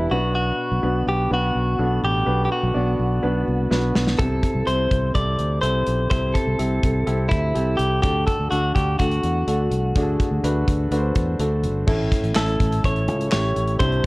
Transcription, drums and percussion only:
3.71 snare soft
3.95 snare medium
4.07 snare medium
4.19 kick medium
4.19 closed hi-hat medium
4.43 kick medium
4.43 closed hi-hat medium
4.67 closed hi-hat medium
4.91 kick medium
4.91 closed hi-hat medium
5.15 kick medium
5.15 closed hi-hat medium
5.39 closed hi-hat medium
5.63 closed hi-hat medium
5.87 closed hi-hat medium
6.11 kick loud
6.11 closed hi-hat medium
6.35 kick medium
6.35 closed hi-hat medium
6.59 closed hi-hat medium
6.83 kick medium
6.83 closed hi-hat medium
7.07 closed hi-hat medium
7.31 kick medium
7.31 closed hi-hat medium
7.56 closed hi-hat medium
7.79 closed hi-hat medium
8.03 kick loud
8.03 closed hi-hat medium
8.28 kick medium
8.28 closed hi-hat medium
8.52 closed hi-hat medium
8.76 kick medium
8.76 closed hi-hat medium
8.99 kick medium
8.99 closed hi-hat medium
9.11 closed hi-hat soft
9.23 closed hi-hat medium
9.48 closed hi-hat medium
9.71 closed hi-hat medium
9.95 kick loud
9.95 closed hi-hat medium
10.20 kick medium
10.20 closed hi-hat medium
10.44 closed hi-hat medium
10.68 kick medium
10.68 closed hi-hat medium
10.92 closed hi-hat medium
11.15 kick medium
11.15 closed hi-hat medium
11.40 closed hi-hat medium
11.64 closed hi-hat medium
11.88 kick loud
11.88 crash medium
12.12 kick medium
12.12 closed hi-hat medium
12.24 closed hi-hat soft
12.35 snare medium
12.35 clap medium
12.48 closed hi-hat soft
12.60 kick medium
12.60 closed hi-hat medium
12.72 closed hi-hat medium
12.84 kick medium
12.84 closed hi-hat medium
12.96 closed hi-hat soft
13.08 closed hi-hat medium
13.21 closed hi-hat medium
13.32 snare medium
13.32 clap medium
13.56 closed hi-hat medium
13.68 closed hi-hat soft
13.80 kick loud
13.80 closed hi-hat medium
13.92 closed hi-hat soft

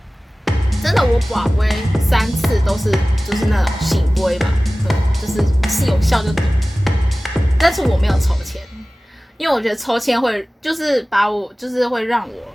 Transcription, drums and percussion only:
0.47 finger snap medium
0.47 kick loud
0.47 mid tom medium
0.47 shaker medium
0.62 shaker soft
0.72 open hi-hat medium
0.72 high conga medium
0.72 shaker medium
0.86 mid tom medium
0.86 shaker soft
0.97 finger snap loud
0.97 kick loud
0.97 shaker medium
1.11 shaker soft
1.21 open hi-hat medium
1.21 shaker medium
1.36 high conga medium
1.36 shaker soft
1.46 kick loud
1.46 shaker medium
1.60 shaker soft
1.70 finger snap loud
1.70 open hi-hat medium
1.70 high conga medium
1.70 shaker loud
1.84 mid tom medium
1.84 low conga medium
1.84 shaker soft
1.95 kick loud
1.95 shaker medium
2.09 low conga loud
2.09 shaker soft
2.20 open hi-hat loud
2.20 high conga medium
2.20 shaker loud
2.33 low conga loud
2.33 shaker soft
2.44 finger snap medium
2.44 kick loud
2.44 mid tom medium
2.44 shaker medium
2.59 shaker soft
2.69 open hi-hat medium
2.69 high conga medium
2.69 shaker loud
2.83 mid tom medium
2.83 shaker soft
2.93 finger snap loud
2.93 kick loud
2.93 shaker medium
3.08 shaker soft
3.18 open hi-hat medium
3.18 shaker loud
3.32 finger snap medium
3.32 high conga medium
3.32 shaker soft
3.42 kick loud
3.42 high conga medium
3.42 shaker medium
3.57 shaker soft
3.67 finger snap loud
3.67 open hi-hat medium
3.67 shaker loud
3.81 low conga medium
3.81 shaker soft
3.91 kick loud
3.91 shaker medium
4.06 shaker soft
4.16 open hi-hat medium
4.16 high conga medium
4.16 shaker loud
4.31 shaker soft
4.41 finger snap medium
4.41 kick loud
4.41 mid tom medium
4.41 shaker medium
4.55 shaker soft
4.66 open hi-hat medium
4.66 high conga medium
4.66 shaker loud
4.80 mid tom medium
4.80 shaker soft
4.90 finger snap loud
4.90 kick loud
4.90 shaker medium
5.04 shaker soft
5.14 open hi-hat medium
5.14 shaker medium
5.28 high conga medium
5.28 shaker soft
5.39 kick loud
5.39 shaker medium
5.53 shaker soft
5.63 finger snap medium
5.63 open hi-hat medium
5.63 high conga loud
5.63 shaker loud
5.78 mid tom medium
5.78 low conga medium
5.78 shaker soft
5.88 kick loud
5.88 shaker medium
6.02 low conga loud
6.02 shaker soft
6.13 open hi-hat medium
6.13 high conga medium
6.13 shaker loud
6.27 low conga loud
6.27 shaker soft
6.37 finger snap medium
6.37 kick loud
6.37 mid tom medium
6.37 shaker medium
6.52 shaker soft
6.62 open hi-hat medium
6.62 shaker loud
6.76 mid tom medium
6.76 shaker soft
6.87 finger snap medium
6.87 kick loud
6.87 shaker medium
7.01 shaker soft
7.11 open hi-hat medium
7.11 shaker medium
7.25 finger snap medium
7.25 shaker soft
7.36 kick loud
7.36 shaker medium
7.50 shaker soft
7.60 finger snap medium
7.60 open hi-hat medium
7.60 shaker loud
7.75 shaker soft
7.85 kick loud
7.85 shaker medium
8.00 shaker soft
8.10 kick loud
8.10 crash medium

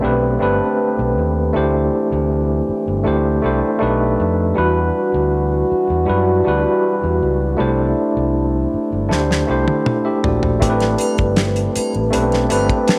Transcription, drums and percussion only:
9.11 snare soft
9.31 snare medium
9.68 high tom medium
9.86 mid tom medium
10.24 floor tom medium
10.43 floor tom medium
10.62 kick loud
10.62 closed hi-hat medium
10.62 muted triangle soft
10.80 snare soft
10.80 muted triangle medium
10.98 closed hi-hat medium
10.98 triangle medium
11.18 kick medium
11.18 muted triangle soft
11.36 snare loud
11.36 closed hi-hat medium
11.36 muted triangle soft
11.56 closed hi-hat soft
11.56 muted triangle soft
11.75 closed hi-hat medium
11.75 triangle medium
11.95 muted triangle soft
12.13 closed hi-hat medium
12.13 muted triangle medium
12.32 snare soft
12.32 muted triangle soft
12.50 closed hi-hat medium
12.50 triangle medium
12.70 kick medium
12.70 muted triangle medium
12.88 snare loud
12.88 closed hi-hat medium
12.88 muted triangle soft

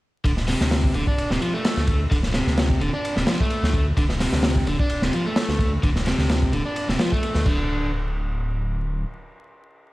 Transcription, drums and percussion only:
0.24 kick loud
0.24 ride medium
0.37 snare soft
0.48 snare soft
0.48 open hi-hat medium
0.61 snare medium
0.71 snare loud
0.71 ride medium
0.84 kick medium
0.94 ride medium
1.07 kick medium
1.18 ride medium
1.31 snare soft
1.42 ride medium
1.64 snare loud
1.64 ride medium
1.77 snare soft
1.87 kick medium
1.87 ride medium
2.11 kick loud
2.11 ride loud
2.23 snare soft
2.34 snare medium
2.34 ride medium
2.47 snare soft
2.58 snare loud
2.58 ride medium
2.70 kick medium
2.81 ride medium
3.05 ride medium
3.17 snare soft
3.27 snare loud
3.27 ride medium
3.40 kick medium
3.50 ride medium
3.64 snare medium
3.73 kick medium
3.73 ride medium
3.97 kick loud
3.97 ride medium
4.09 snare soft
4.20 snare soft
4.20 open hi-hat medium
4.33 snare soft
4.43 snare loud
4.43 ride medium
4.56 kick medium
4.67 ride medium
4.80 kick loud
4.90 ride medium
5.02 snare soft
5.13 ride medium
5.36 snare loud
5.36 ride loud
5.49 snare soft
5.59 kick loud
5.59 ride medium
5.83 kick loud
5.83 ride medium
5.96 snare soft
6.06 snare medium
6.06 ride medium
6.18 snare soft
6.29 snare loud
6.29 ride medium
6.42 kick loud
6.53 ride medium
6.76 ride medium
6.89 snare soft
6.99 snare loud
6.99 ride medium
7.12 kick loud
7.23 ride medium
7.35 snare soft
7.46 kick loud
7.46 crash medium

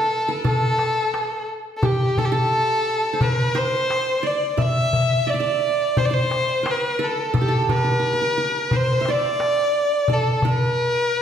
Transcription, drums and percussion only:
0.11 darbuka ka soft
0.45 darbuka dum medium
0.79 darbuka tek soft
1.14 darbuka tek medium
1.31 darbuka ka soft
1.83 darbuka dum medium
2.17 darbuka dum medium
2.35 darbuka ka soft
2.87 darbuka ka soft
3.21 darbuka dum medium
3.55 darbuka tek medium
3.90 darbuka tek medium
4.08 darbuka ka soft
4.58 darbuka dum medium
4.76 darbuka ka soft
4.93 darbuka dum medium
5.62 darbuka ka soft
5.79 darbuka ka soft
5.97 darbuka dum medium
6.31 darbuka tek medium
6.66 darbuka tek medium
6.83 darbuka ka soft
7.34 darbuka dum medium
7.69 darbuka dum medium
8.37 darbuka ka soft
8.71 darbuka dum medium
9.05 darbuka tek medium
9.40 darbuka tek medium
9.57 darbuka ka soft
10.08 darbuka dum medium
10.42 darbuka dum medium
10.60 darbuka ka soft
11.11 darbuka ka soft

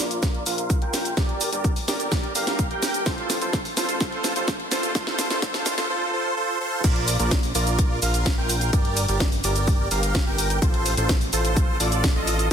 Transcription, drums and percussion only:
0.11 closed hi-hat medium
0.11 cabasa soft
0.23 kick loud
0.23 snare medium
0.23 closed hi-hat medium
0.23 cabasa soft
0.34 closed hi-hat soft
0.46 open hi-hat loud
0.46 cabasa medium
0.58 closed hi-hat medium
0.58 cabasa soft
0.70 kick loud
0.70 closed hi-hat medium
0.70 cabasa soft
0.82 closed hi-hat soft
0.94 snare medium
0.94 open hi-hat loud
0.94 cabasa medium
1.05 closed hi-hat medium
1.05 cabasa soft
1.17 kick loud
1.17 snare medium
1.17 closed hi-hat medium
1.17 cabasa soft
1.29 closed hi-hat soft
1.41 open hi-hat loud
1.41 cabasa medium
1.53 closed hi-hat medium
1.53 cabasa soft
1.64 kick loud
1.64 closed hi-hat soft
1.64 cabasa soft
1.76 open hi-hat medium
1.76 cabasa soft
1.88 snare medium
1.88 open hi-hat loud
1.88 cabasa medium
2.00 closed hi-hat medium
2.00 cabasa soft
2.12 kick loud
2.12 snare medium
2.12 open hi-hat medium
2.12 cabasa soft
2.23 closed hi-hat soft
2.35 open hi-hat loud
2.35 cabasa medium
2.47 snare medium
2.47 closed hi-hat medium
2.47 cabasa soft
2.59 kick loud
2.59 closed hi-hat medium
2.59 cabasa soft
2.71 closed hi-hat soft
2.83 snare medium
2.83 open hi-hat loud
2.83 cabasa medium
2.94 closed hi-hat medium
2.94 cabasa soft
3.06 kick loud
3.06 snare medium
3.06 closed hi-hat soft
3.06 cabasa soft
3.18 closed hi-hat soft
3.30 snare medium
3.30 open hi-hat loud
3.30 cabasa medium
3.42 closed hi-hat soft
3.42 cabasa soft
3.53 kick loud
3.53 snare medium
3.53 closed hi-hat soft
3.53 cabasa soft
3.65 open hi-hat medium
3.65 cabasa soft
3.77 snare medium
3.77 open hi-hat loud
3.77 cabasa medium
3.89 closed hi-hat soft
3.89 cabasa soft
4.01 kick loud
4.01 snare medium
4.01 closed hi-hat medium
4.01 cabasa soft
4.12 closed hi-hat soft
4.24 snare medium
4.24 open hi-hat loud
4.24 cabasa medium
4.36 closed hi-hat medium
4.36 cabasa soft
4.48 kick loud
4.48 snare medium
4.48 closed hi-hat medium
4.48 cabasa soft
4.60 closed hi-hat soft
4.71 snare medium
4.71 open hi-hat loud
4.71 cabasa medium
4.83 closed hi-hat soft
4.83 cabasa soft
4.95 kick loud
4.95 snare medium
4.95 closed hi-hat medium
4.95 cabasa soft
5.07 snare medium
5.07 closed hi-hat soft
5.19 snare loud
5.19 open hi-hat loud
5.19 cabasa medium
5.30 snare medium
5.30 closed hi-hat soft
5.30 cabasa soft
5.42 kick loud
5.42 snare medium
5.42 closed hi-hat soft
5.42 cabasa soft
5.54 snare medium
5.54 open hi-hat medium
5.54 cabasa soft
5.66 snare loud
5.66 open hi-hat loud
5.66 cabasa medium
5.78 snare medium
5.78 closed hi-hat medium
5.78 cabasa soft
6.84 kick loud
6.84 closed hi-hat medium
6.84 crash loud
6.84 cabasa soft
6.96 closed hi-hat soft
7.08 open hi-hat loud
7.08 cabasa medium
7.20 closed hi-hat medium
7.20 cabasa soft
7.31 kick loud
7.31 snare loud
7.31 closed hi-hat medium
7.31 cabasa soft
7.43 open hi-hat medium
7.43 cabasa soft
7.55 open hi-hat loud
7.55 cabasa medium
7.67 closed hi-hat medium
7.67 cabasa soft
7.79 kick loud
7.79 closed hi-hat medium
7.79 cabasa soft
8.02 open hi-hat loud
8.02 cabasa medium
8.14 closed hi-hat medium
8.14 cabasa soft
8.26 kick loud
8.26 snare loud
8.26 closed hi-hat medium
8.26 cabasa soft
8.49 open hi-hat loud
8.49 cabasa medium
8.61 closed hi-hat medium
8.61 cabasa soft
8.73 kick loud
8.73 closed hi-hat medium
8.73 cabasa soft
8.85 closed hi-hat soft
8.97 open hi-hat loud
8.97 cabasa medium
9.09 closed hi-hat medium
9.09 cabasa soft
9.20 kick loud
9.20 snare loud
9.20 closed hi-hat medium
9.20 cabasa soft
9.32 open hi-hat medium
9.32 cabasa soft
9.44 open hi-hat loud
9.44 cabasa medium
9.56 closed hi-hat medium
9.56 cabasa soft
9.67 kick loud
9.67 open hi-hat medium
9.67 cabasa soft
9.91 open hi-hat loud
9.91 cabasa medium
10.03 closed hi-hat medium
10.03 cabasa soft
10.15 kick loud
10.15 snare loud
10.15 closed hi-hat medium
10.15 cabasa soft
10.38 open hi-hat loud
10.38 cabasa medium
10.50 closed hi-hat medium
10.50 cabasa soft
10.62 kick loud
10.62 closed hi-hat medium
10.62 cabasa soft
10.74 closed hi-hat soft
10.86 open hi-hat loud
10.86 cabasa medium
10.97 closed hi-hat medium
10.97 cabasa soft
11.09 kick loud
11.09 snare loud
11.09 closed hi-hat medium
11.09 cabasa soft
11.21 open hi-hat medium
11.21 cabasa soft
11.33 open hi-hat loud
11.33 cabasa medium
11.45 closed hi-hat medium
11.45 cabasa soft
11.57 kick loud
11.57 closed hi-hat medium
11.57 cabasa soft
11.80 open hi-hat loud
11.80 cabasa medium
11.92 closed hi-hat medium
11.92 cabasa soft
12.04 kick loud
12.04 snare loud
12.04 closed hi-hat medium
12.04 cabasa soft
12.27 open hi-hat loud
12.27 cabasa medium
12.39 closed hi-hat soft
12.39 cabasa soft

